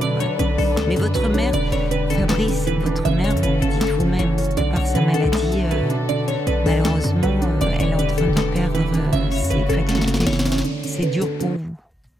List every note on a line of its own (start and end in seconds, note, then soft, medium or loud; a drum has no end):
0.00 0.28 B2 loud
0.00 0.02 D3 medium
0.00 0.19 D3 medium
0.00 0.58 F#3 medium
0.00 1.50 F#3 medium
0.00 0.77 D4 medium
0.00 3.01 D4 medium
0.00 1.50 A4 medium
0.00 3.01 B4 medium
0.00 1.11 D5 loud
0.00 0.16 D5 loud
0.00 closed hi-hat medium
0.20 0.38 D3 medium
0.20 0.35 C#5 medium
0.20 closed hi-hat medium
0.39 0.57 B1 loud
0.39 0.57 D3 medium
0.39 0.54 B4 medium
0.39 closed hi-hat medium
0.58 0.79 B1 loud
0.58 0.76 D3 medium
0.58 0.73 A4 medium
0.58 open hi-hat medium
0.77 0.95 D2 loud
0.77 0.95 D3 medium
0.77 1.13 A4 medium
0.77 snare loud
0.77 clap medium
0.77 closed hi-hat medium
0.96 1.14 F#2 loud
0.96 1.52 D3 medium
0.96 closed hi-hat medium
1.15 1.52 B1 loud
1.15 1.53 F#3 medium
1.15 1.51 B4 medium
1.15 1.33 B4 medium
1.15 closed hi-hat medium
1.34 1.53 D4 medium
1.34 1.52 C#5 medium
1.34 closed hi-hat medium
1.53 1.71 E1 loud
1.53 1.71 D3 medium
1.53 4.54 E3 medium
1.53 3.04 G4 medium
1.53 1.68 D5 loud
1.53 closed hi-hat medium
1.72 2.18 E1 loud
1.72 1.89 D3 medium
1.72 1.87 C#5 medium
1.72 closed hi-hat medium
1.91 2.09 D3 medium
1.91 2.06 B4 medium
1.91 closed hi-hat medium
2.10 2.27 D3 medium
2.10 2.25 A4 medium
2.10 closed hi-hat medium
2.20 3.02 E1 loud
2.29 2.46 D3 medium
2.29 2.65 A4 medium
2.29 3.01 B4 medium
2.29 snare loud
2.29 clap medium
2.29 closed hi-hat medium
2.48 3.05 D3 medium
2.48 closed hi-hat medium
2.67 3.05 E3 medium
2.67 3.03 B4 medium
2.67 closed hi-hat medium
2.86 3.05 D4 medium
2.86 closed hi-hat medium
3.05 3.36 F#1 loud
3.05 3.23 C#3 loud
3.05 4.56 C#4 medium
3.05 7.57 F#4 medium
3.05 4.55 A4 medium
3.05 4.15 C#5 medium
3.05 3.20 E5 loud
3.05 closed hi-hat medium
3.24 3.41 C#3 medium
3.24 3.39 C#5 medium
3.24 closed hi-hat soft
3.30 3.43 F#2 loud
3.30 closed hi-hat medium
3.37 closed hi-hat medium
3.43 3.61 F#1 loud
3.43 3.60 C#3 medium
3.43 3.58 B4 medium
3.43 closed hi-hat medium
3.61 3.99 F#1 loud
3.61 3.79 C#3 medium
3.61 3.77 A4 medium
3.61 closed hi-hat medium
3.81 3.98 C#3 medium
3.81 4.17 A4 medium
3.81 snare loud
3.81 clap medium
3.81 closed hi-hat medium
4.00 4.18 F#1 loud
4.00 4.57 C#3 medium
4.00 closed hi-hat medium
4.19 4.56 F#1 loud
4.19 4.57 E3 medium
4.19 4.55 C#5 medium
4.19 closed hi-hat medium
4.38 4.57 C#4 loud
4.38 closed hi-hat medium
4.38 open hi-hat medium
4.44 closed hi-hat medium
4.51 closed hi-hat soft
4.57 4.75 B1 loud
4.57 9.09 D3 medium
4.57 4.75 D3 loud
4.57 9.09 B3 medium
4.57 7.58 A4 medium
4.57 4.72 D5 loud
4.57 5.29 F#5 loud
4.57 closed hi-hat medium
4.76 4.97 B1 loud
4.76 4.93 D3 medium
4.76 4.91 C#5 medium
4.76 closed hi-hat medium
4.94 5.12 D3 medium
4.94 5.23 D3 loud
4.94 5.10 B4 medium
4.94 closed hi-hat medium
5.14 5.32 D3 medium
5.14 5.29 A4 medium
5.14 closed hi-hat medium
5.24 5.83 B1 loud
5.33 5.51 D3 loud
5.33 5.69 A4 medium
5.33 6.05 E5 medium
5.33 snare loud
5.33 clap medium
5.33 closed hi-hat medium
5.52 6.08 D3 medium
5.52 closed hi-hat medium
5.71 6.66 F#3 medium
5.71 6.07 B4 medium
5.71 closed hi-hat medium
5.81 6.35 B2 loud
5.90 6.85 D4 medium
5.90 closed hi-hat medium
6.09 6.26 D3 medium
6.09 7.19 D5 loud
6.09 6.24 D5 loud
6.09 closed hi-hat medium
6.28 6.46 D3 medium
6.28 6.43 C#5 medium
6.28 closed hi-hat medium
6.47 6.65 B1 loud
6.47 6.65 D3 medium
6.47 6.62 B4 medium
6.47 closed hi-hat medium
6.66 6.86 B1 loud
6.66 6.84 D3 medium
6.66 6.81 A4 medium
6.66 open hi-hat medium
6.85 7.03 D2 loud
6.85 7.02 D3 medium
6.85 7.21 A4 loud
6.85 snare loud
6.85 clap medium
6.85 closed hi-hat medium
7.04 7.22 F#2 loud
7.04 7.60 D3 medium
7.04 closed hi-hat medium
7.23 7.59 B1 loud
7.23 7.61 F#3 medium
7.23 7.58 B4 medium
7.23 7.41 B4 medium
7.23 closed hi-hat medium
7.42 7.61 D4 medium
7.42 7.60 C#5 medium
7.42 closed hi-hat medium
7.61 7.79 E1 loud
7.61 7.79 D3 medium
7.61 10.62 E4 medium
7.61 9.11 G4 medium
7.61 8.33 D5 loud
7.61 7.76 D5 loud
7.61 closed hi-hat medium
7.80 8.26 E1 loud
7.80 7.97 D3 medium
7.80 7.95 C#5 medium
7.80 closed hi-hat medium
7.98 8.17 D3 medium
7.98 8.14 B4 medium
7.98 closed hi-hat medium
8.18 8.35 D3 medium
8.18 8.32 A4 medium
8.18 closed hi-hat medium
8.28 9.09 E1 loud
8.36 8.54 D3 medium
8.36 8.73 A4 medium
8.36 9.09 B4 medium
8.36 snare loud
8.36 clap medium
8.36 closed hi-hat medium
8.55 9.13 D3 medium
8.55 closed hi-hat medium
8.74 9.13 E3 loud
8.74 9.10 B4 medium
8.74 closed hi-hat medium
8.94 9.13 D4 medium
8.94 closed hi-hat medium
9.13 9.43 F#1 loud
9.13 9.30 C#3 loud
9.13 10.63 C#3 medium
9.13 10.63 A3 medium
9.13 10.63 F#4 medium
9.13 10.23 C#5 medium
9.13 9.27 E5 loud
9.13 closed hi-hat medium
9.32 9.49 C#3 medium
9.32 9.46 C#5 medium
9.32 closed hi-hat soft
9.38 9.50 F#2 loud
9.38 closed hi-hat medium
9.44 closed hi-hat medium
9.50 9.69 F#1 loud
9.50 9.67 C#3 medium
9.50 9.65 B4 medium
9.50 closed hi-hat medium
9.69 10.24 F#1 loud
9.69 9.87 C#3 medium
9.69 9.84 A4 medium
9.69 closed hi-hat medium
9.89 10.06 C#3 medium
9.89 10.24 A4 medium
9.89 snare medium
9.89 closed hi-hat medium
9.95 snare medium
10.01 snare medium
10.07 10.65 C#3 medium
10.07 snare medium
10.07 closed hi-hat medium
10.14 snare medium
10.20 snare medium
10.27 10.63 F#1 loud
10.27 10.65 E3 medium
10.27 10.62 C#5 medium
10.27 snare medium
10.27 closed hi-hat medium
10.33 snare medium
10.39 snare loud
10.46 10.65 C#4 loud
10.46 snare medium
10.46 closed hi-hat medium
10.46 open hi-hat medium
10.52 snare loud
10.58 snare loud
10.58 closed hi-hat soft
10.64 11.57 B2 medium
10.64 10.82 D3 medium
10.64 11.57 A3 medium
10.64 11.57 D4 medium
10.64 11.57 F#4 medium
10.64 10.79 D5 loud
10.64 closed hi-hat medium
10.64 downlifter medium
10.83 11.00 D3 medium
10.83 10.98 C#5 medium
10.83 closed hi-hat medium
11.02 11.20 D3 medium
11.02 11.17 B4 medium
11.02 closed hi-hat medium
11.21 11.39 D3 medium
11.21 11.36 A4 medium
11.21 closed hi-hat medium
11.40 11.57 D3 medium
11.40 11.57 A4 medium
11.40 closed hi-hat medium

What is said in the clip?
Ouais. Mais votre mère, Fabrice, votre mère, vous me dites vous-même, de par sa maladie, euh, malheureusement, euh, elle est en train de perdre ses facultés. C'est dur pour vous.